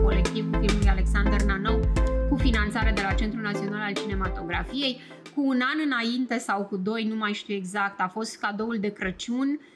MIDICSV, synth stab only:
0, 0, Header, 1, 2, 480
1, 0, Start_track
1, 0, Tempo, 571429
1, 690, Time_signature, 4, 2, 24, 8
1, 7579, End_track
2, 0, Start_track
2, 0, Title_t, "Synth stab"
2, 0, Program_c, 0, 62
2, 96, Note_on_c, 0, 60, 76
2, 96, Note_on_c, 0, 64, 70
2, 98, Note_on_c, 0, 69, 66
2, 100, Note_on_c, 0, 72, 83
2, 218, Note_off_c, 0, 60, 0
2, 219, Note_off_c, 0, 64, 0
2, 220, Note_off_c, 0, 69, 0
2, 220, Note_off_c, 0, 72, 0
2, 448, Note_on_c, 0, 60, 78
2, 450, Note_on_c, 0, 64, 71
2, 452, Note_on_c, 0, 69, 73
2, 454, Note_on_c, 0, 72, 87
2, 584, Note_off_c, 0, 60, 0
2, 585, Note_off_c, 0, 64, 0
2, 586, Note_off_c, 0, 69, 0
2, 587, Note_off_c, 0, 72, 0
2, 1055, Note_on_c, 0, 60, 81
2, 1057, Note_on_c, 0, 64, 73
2, 1059, Note_on_c, 0, 69, 70
2, 1060, Note_on_c, 0, 72, 84
2, 1382, Note_off_c, 0, 60, 0
2, 1383, Note_off_c, 0, 64, 0
2, 1384, Note_off_c, 0, 69, 0
2, 1385, Note_off_c, 0, 72, 0
2, 1408, Note_on_c, 0, 60, 73
2, 1410, Note_on_c, 0, 64, 68
2, 1411, Note_on_c, 0, 69, 70
2, 1413, Note_on_c, 0, 72, 83
2, 1631, Note_off_c, 0, 60, 0
2, 1632, Note_off_c, 0, 64, 0
2, 1633, Note_off_c, 0, 69, 0
2, 1633, Note_off_c, 0, 72, 0
2, 1648, Note_on_c, 0, 60, 90
2, 1650, Note_on_c, 0, 64, 90
2, 1652, Note_on_c, 0, 69, 86
2, 1654, Note_on_c, 0, 72, 104
2, 1784, Note_off_c, 0, 60, 0
2, 1785, Note_off_c, 0, 64, 0
2, 1786, Note_off_c, 0, 69, 0
2, 1787, Note_off_c, 0, 72, 0
2, 2014, Note_on_c, 0, 60, 74
2, 2016, Note_on_c, 0, 64, 68
2, 2018, Note_on_c, 0, 69, 68
2, 2019, Note_on_c, 0, 72, 82
2, 2138, Note_off_c, 0, 60, 0
2, 2139, Note_off_c, 0, 64, 0
2, 2139, Note_off_c, 0, 69, 0
2, 2140, Note_off_c, 0, 72, 0
2, 2367, Note_on_c, 0, 60, 78
2, 2369, Note_on_c, 0, 64, 73
2, 2371, Note_on_c, 0, 69, 71
2, 2373, Note_on_c, 0, 72, 86
2, 2504, Note_off_c, 0, 60, 0
2, 2505, Note_off_c, 0, 64, 0
2, 2506, Note_off_c, 0, 69, 0
2, 2507, Note_off_c, 0, 72, 0
2, 2608, Note_on_c, 0, 62, 95
2, 2609, Note_on_c, 0, 64, 88
2, 2611, Note_on_c, 0, 67, 84
2, 2612, Note_on_c, 0, 72, 105
2, 2946, Note_off_c, 0, 62, 0
2, 2946, Note_off_c, 0, 64, 0
2, 2947, Note_off_c, 0, 67, 0
2, 2948, Note_off_c, 0, 72, 0
2, 2975, Note_on_c, 0, 62, 75
2, 2976, Note_on_c, 0, 64, 71
2, 2978, Note_on_c, 0, 67, 67
2, 2980, Note_on_c, 0, 72, 86
2, 3302, Note_off_c, 0, 62, 0
2, 3303, Note_off_c, 0, 64, 0
2, 3304, Note_off_c, 0, 67, 0
2, 3305, Note_off_c, 0, 72, 0
2, 3327, Note_on_c, 0, 62, 79
2, 3329, Note_on_c, 0, 64, 69
2, 3331, Note_on_c, 0, 67, 69
2, 3332, Note_on_c, 0, 72, 83
2, 3551, Note_off_c, 0, 62, 0
2, 3552, Note_off_c, 0, 64, 0
2, 3553, Note_off_c, 0, 67, 0
2, 3553, Note_off_c, 0, 72, 0
2, 3567, Note_on_c, 0, 62, 98
2, 3569, Note_on_c, 0, 64, 84
2, 3571, Note_on_c, 0, 67, 89
2, 3572, Note_on_c, 0, 72, 103
2, 3704, Note_off_c, 0, 62, 0
2, 3705, Note_off_c, 0, 64, 0
2, 3706, Note_off_c, 0, 67, 0
2, 3706, Note_off_c, 0, 72, 0
2, 3935, Note_on_c, 0, 62, 76
2, 3936, Note_on_c, 0, 64, 69
2, 3938, Note_on_c, 0, 67, 67
2, 3939, Note_on_c, 0, 72, 82
2, 4058, Note_off_c, 0, 62, 0
2, 4058, Note_off_c, 0, 64, 0
2, 4060, Note_off_c, 0, 67, 0
2, 4060, Note_off_c, 0, 72, 0
2, 4287, Note_on_c, 0, 62, 76
2, 4289, Note_on_c, 0, 64, 72
2, 4291, Note_on_c, 0, 67, 70
2, 4292, Note_on_c, 0, 72, 89
2, 4424, Note_off_c, 0, 62, 0
2, 4425, Note_off_c, 0, 64, 0
2, 4426, Note_off_c, 0, 67, 0
2, 4427, Note_off_c, 0, 72, 0
2, 4895, Note_on_c, 0, 62, 79
2, 4897, Note_on_c, 0, 64, 69
2, 4898, Note_on_c, 0, 67, 71
2, 4900, Note_on_c, 0, 72, 82
2, 5222, Note_off_c, 0, 62, 0
2, 5223, Note_off_c, 0, 64, 0
2, 5224, Note_off_c, 0, 67, 0
2, 5225, Note_off_c, 0, 72, 0
2, 5248, Note_on_c, 0, 62, 75
2, 5250, Note_on_c, 0, 64, 65
2, 5251, Note_on_c, 0, 67, 71
2, 5253, Note_on_c, 0, 72, 81
2, 5471, Note_off_c, 0, 62, 0
2, 5472, Note_off_c, 0, 64, 0
2, 5473, Note_off_c, 0, 67, 0
2, 5474, Note_off_c, 0, 72, 0
2, 5487, Note_on_c, 0, 62, 94
2, 5489, Note_on_c, 0, 64, 88
2, 5491, Note_on_c, 0, 67, 85
2, 5493, Note_on_c, 0, 72, 101
2, 5624, Note_off_c, 0, 62, 0
2, 5625, Note_off_c, 0, 64, 0
2, 5626, Note_off_c, 0, 67, 0
2, 5627, Note_off_c, 0, 72, 0
2, 5856, Note_on_c, 0, 62, 75
2, 5858, Note_on_c, 0, 64, 67
2, 5859, Note_on_c, 0, 67, 66
2, 5861, Note_on_c, 0, 72, 83
2, 5978, Note_off_c, 0, 62, 0
2, 5979, Note_off_c, 0, 64, 0
2, 5980, Note_off_c, 0, 67, 0
2, 5981, Note_off_c, 0, 72, 0
2, 6208, Note_on_c, 0, 62, 80
2, 6209, Note_on_c, 0, 64, 68
2, 6211, Note_on_c, 0, 67, 69
2, 6213, Note_on_c, 0, 72, 85
2, 6344, Note_off_c, 0, 62, 0
2, 6345, Note_off_c, 0, 64, 0
2, 6346, Note_off_c, 0, 67, 0
2, 6347, Note_off_c, 0, 72, 0
2, 7579, End_track
0, 0, End_of_file